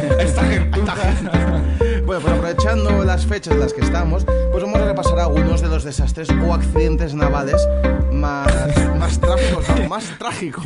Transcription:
0.10 sub bass D2, synth pluck C5
0.41 synth stab F3 A3 C4 D4
0.57 sub bass D2
1.03 sub bass C2
1.34 sub bass D2, synth stab F3 A3 C4 D4
1.81 sub bass C2, synth pluck A#4
2.27 sub bass C2, synth stab F3 A3 C4 D4, synth pluck C5
2.58 sub bass D2, synth pluck C5
2.88 synth stab F3 A3 C4 D4
3.04 sub bass D2
3.50 sub bass C2, synth stab F3 A3 C4 D4, synth pluck A4
3.81 sub bass C2, synth stab D#3 G3 C4 D4
4.28 sub bass A#1, synth pluck C5
4.74 sub bass A#1, synth stab D#3 G3 C4 D4, synth pluck D5
5.05 sub bass C2, synth pluck C5
5.36 synth stab D#3 G3 C4 D4
5.52 sub bass C2
5.98 sub bass A#1
6.29 sub bass C2, synth stab D#3 G3 C4 D4
6.75 sub bass A#1, synth pluck A#4
7.21 sub bass A#1, synth stab D#3 G3 C4 D4, synth pluck C5
7.53 sub bass C2, synth pluck D5
7.84 synth stab D#3 G3 C4 D4, synth pluck C5
7.99 sub bass C2
8.45 sub bass A#1, synth pluck D5
8.76 sub bass D2, synth stab F3 A3 C4 D4
9.23 sub bass C2, synth pluck C5
9.69 sub bass C2, synth stab F3 A3 C4 D4, synth pluck D5

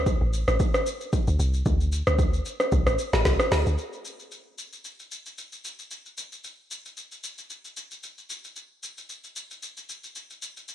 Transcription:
Already playing: log drum bass D2
0.06 kick, shaker
0.21 log drum bass A1
0.33 shaker
0.48 log drum bass A1, cross-stick, shaker
0.60 kick, shaker
0.74 cross-stick, shaker
0.86 shaker
1.01 shaker
1.13 kick, shaker
1.27 log drum bass D2, shaker
1.39 log drum bass C2, shaker
1.54 shaker
1.66 log drum bass D2, kick, shaker
1.80 shaker
1.92 shaker
2.07 log drum bass D2, cross-stick, shaker
2.19 kick, shaker
2.33 shaker
2.45 shaker
2.60 cross-stick, shaker
2.72 log drum bass C2, kick, shaker
2.87 log drum bass A1, cross-stick, shaker
2.99 shaker
3.13 log drum bass A1, snare, shaker
3.25 log drum bass C2, kick, snare, shaker
3.40 cross-stick, shaker
3.52 log drum bass D2, snare, open hi-hat, shaker
3.66 log drum bass D2, shaker
3.78 shaker
3.93 shaker
4.05 shaker
4.20 shaker
4.31 shaker
4.58 shaker
4.73 shaker
4.85 shaker
4.99 shaker
5.11 shaker
5.26 shaker
5.38 shaker
5.52 shaker
5.64 shaker
5.79 shaker
5.91 shaker
6.06 shaker
6.17 shaker
6.32 shaker
6.44 shaker
6.71 shaker
6.85 shaker
6.97 shaker
7.12 shaker
7.24 shaker
7.38 shaker
7.50 shaker
7.65 shaker
7.77 shaker
7.91 shaker
8.03 shaker
8.18 shaker
8.30 shaker
8.44 shaker
8.56 shaker
8.83 shaker
8.98 shaker
9.09 shaker
9.24 shaker
9.36 shaker
9.51 shaker
9.63 shaker
9.77 shaker
9.89 shaker
10.04 shaker
10.15 shaker
10.30 shaker
10.42 shaker
10.57 shaker
10.68 shaker

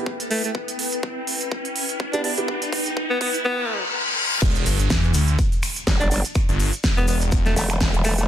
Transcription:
Already playing: ambient pad E4 B4 G5, riser
0.06 kick
0.20 closed hi-hat
0.31 alto saxophone A3, open hi-hat
0.44 alto saxophone A3, closed hi-hat
0.55 kick
0.68 closed hi-hat
0.79 open hi-hat
0.92 closed hi-hat
1.03 kick
1.27 open hi-hat
1.41 closed hi-hat
1.52 kick
1.65 closed hi-hat
1.76 open hi-hat
1.89 closed hi-hat
2.00 kick
2.13 grand piano B3 E4 G4, alto saxophone D4, closed hi-hat
2.24 alto saxophone D4, open hi-hat
2.38 grand piano B3 E4 G4, closed hi-hat
2.48 grand piano B3 E4 G4, kick
2.62 closed hi-hat
2.73 kick, open hi-hat
2.86 closed hi-hat
2.97 kick
3.10 alto saxophone B3
3.21 alto saxophone B3, kick, open hi-hat
3.34 closed hi-hat
3.45 alto saxophone B3, reverse cymbal
4.42 detuned saw bass E1, kick, crash, impact, maracas
4.55 closed hi-hat, maracas
4.66 detuned saw bass G1, open hi-hat, maracas
4.80 closed hi-hat, maracas
4.90 detuned saw bass E2, kick, snare, maracas
5.04 maracas
5.14 detuned saw bass D2, open hi-hat, maracas
5.28 closed hi-hat, maracas
5.39 kick, maracas
5.52 closed hi-hat, maracas
5.63 finger snap, open hi-hat, maracas
5.76 closed hi-hat, maracas
5.87 wobble bass G1, kick, snare, maracas
6.00 alto saxophone D4, closed hi-hat, maracas
6.11 alto saxophone D4, open hi-hat, maracas
6.25 closed hi-hat, maracas
6.35 finger snap, kick, maracas
6.49 detuned saw bass G1, closed hi-hat, maracas
6.60 open hi-hat, maracas
6.73 closed hi-hat, maracas
6.84 kick, snare, maracas
6.97 detuned saw bass E1, alto saxophone B3, closed hi-hat, maracas
7.08 alto saxophone B3, open hi-hat, maracas
7.21 closed hi-hat, maracas
7.31 detuned saw bass E1, kick, maracas
7.45 alto saxophone A3, snare, closed hi-hat, maracas
7.56 wobble bass E1, alto saxophone A3, open hi-hat, maracas
7.70 finger snap, closed hi-hat, maracas
7.81 kick, snare, maracas
7.94 wobble bass E1, closed hi-hat, maracas
8.04 alto saxophone A3, finger snap, open hi-hat, maracas
8.18 alto saxophone A3, closed hi-hat, maracas

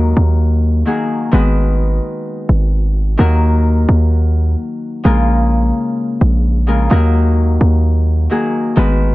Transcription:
Already playing: 808-style bass D#2, harp D#3 F#3 A#3 F#4 A#4
0.17 808-style bass D#2
0.85 harp D#3 F#3 A#3 F#4 G#4
1.31 808-style bass G#1, harp D#3 G#3 B3 F#4 B4
2.49 808-style bass G#1
3.17 808-style bass D#2, harp D#3 F#3 A#3 F#4 A#4
3.89 808-style bass D#2
5.04 808-style bass A#1, harp C#3 G#3 A#3 F4 A#4
6.21 808-style bass A#1
6.67 harp C#3 G#3 A#3 F4 A#4
6.90 808-style bass D#2, harp D#3 F#3 A#3 F#4 A#4
7.61 808-style bass D#2
8.30 harp D#3 F#3 A#3 F#4 G#4
8.76 808-style bass G#1, harp D#3 G#3 B3 F#4 B4

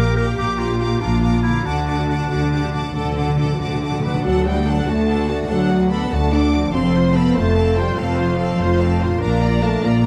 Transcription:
Already playing: double bass section A#1, cello section A#2, harp A#2 F3 D4 F4 A#4, viola section G4, clarinet A#4, violin section F5 A#5 D6
0.16 clarinet A#4, violin section F5 A#5 D6
0.38 double bass section A#1, cello section A#2, clarinet G4, violin section F5 A#5 D6
0.57 clarinet F4, violin section F5 A#5 D6
0.80 violin section F5 A#5 D6
1.01 double bass section A#1, cello section A#2, clarinet D4, viola section F4, violin section F5 A#5 D6
1.23 violin section F5 A#5 D6
1.42 clarinet E4, violin section F5 A#5 D6
1.49 harp D3
1.53 harp D4
1.58 harp F#4
1.62 double bass section D2, cello section D3, clarinet D4, harp A4, violin section D6
1.66 timpani D3, viola section F#4, violin section F#5 A5
1.75 timpani D3
1.87 violin section F#5 A5 D6
1.97 timpani D3
2.05 timpani D3
2.09 timpani D3, violin section F#5 A5 D6
2.20 timpani D3
2.28 double bass section D2, timpani D3, cello section D3, viola section F#4, violin section F#5 A5 D6
2.35 timpani D3
2.44 timpani D3
2.52 timpani D3, viola section G4, violin section F#5 A5 D6
2.67 timpani D3
2.73 timpani D3, viola section F#4, violin section F#5 A5 D6
2.82 timpani D3
2.90 timpani D3, viola section A4
2.94 double bass section D2, cello section D3, timpani D3, violin section F#5 A5 D6
3.04 timpani D3
3.12 timpani D3, violin section D6
3.18 timpani D3, violin section F#5 A5
3.28 timpani D3
3.36 timpani D3, viola section A4, violin section D6
3.41 timpani D3, violin section F#5 A5
3.52 timpani D3
3.59 double bass section D2, cello section D3, timpani D3, viola section F#4, violin section F#5 A5 D6
3.68 timpani D3
3.75 timpani D3
3.82 timpani D3, violin section F#5 A5 D6
3.92 timpani D3
4.00 timpani D3, viola section B4, violin section D6
4.05 harp D3, timpani D3, violin section F#5 A5
4.10 harp D4
4.14 timpani D3, harp F#4
4.19 harp A4
4.23 double bass section D2, cello section D2, french horn section F#3, viola section D4 A4, violin section F#5 A5
4.44 french horn section G3, viola section F#4, violin section G5
4.49 violin section D5 F#5
4.65 french horn section F#3, viola section D4 A4, violin section F#5 A5
4.86 double bass section D2, cello section D2, french horn section A3, viola section F#4, violin section D5 F#5 A5
5.07 viola section D4 A4, violin section F#5 A5
5.28 french horn section A3, viola section F#4, violin section D5 F#5 A5
5.48 cello section D2, double bass section D2, french horn section F#3, viola section D4 A4, violin section F#5 A5
5.70 viola section F#4, violin section D5 F#5
5.90 french horn section B3, viola section D4 A4, violin section F#5 A5 B5
6.11 double bass section D2, cello section D2, french horn section A3, viola section F#4, violin section D5 F#5 A5
6.31 french horn section D4, viola section D4 A4, violin section F#5 A5 D6
6.52 harp F3, viola section F#4, violin section D5 F#5
6.61 harp C4
6.65 harp F4
6.69 double bass section F1, harp A4, violin section F5 A5
6.73 cello section F2, french horn section C4, viola section C4 A4, violin section C6
6.93 viola section F4 C5, violin section C5 C6
7.13 french horn section B3, viola section C4 A4, violin section F5 A5 B5
7.35 double bass section F1, cello section F2, french horn section A3, viola section F4 C5, violin section C5 A5 C6
7.56 viola section C4 A4, violin section F5 A5
7.77 french horn section G3, viola section F4 C5, violin section C5 G5 C6
7.97 double bass section F1, cello section F2, french horn section F3, viola section C4 A4, violin section F5 A5
8.18 viola section F4 C5, violin section C5 C6
8.38 viola section C4 A4, violin section F5 A5
8.59 double bass section F1, cello section F2, viola section F4 C5, violin section C5 C6
8.80 viola section C4 A4, violin section F5 A5
9.01 harp A#2, viola section F4 C5, violin section C5 C6
9.09 harp D4
9.13 harp F4
9.18 cello section A#2, harp A#4, viola section A#4
9.22 double bass section A#1, french horn section A#3, viola section D4, violin section F5 A#5
9.42 viola section F4 D5, violin section D5 A#5
9.63 french horn section A3, viola section D4 A#4, violin section F5 A5
9.83 double bass section A#1, cello section A#2, french horn section A#3, viola section F4 D5, violin section D5 A#5

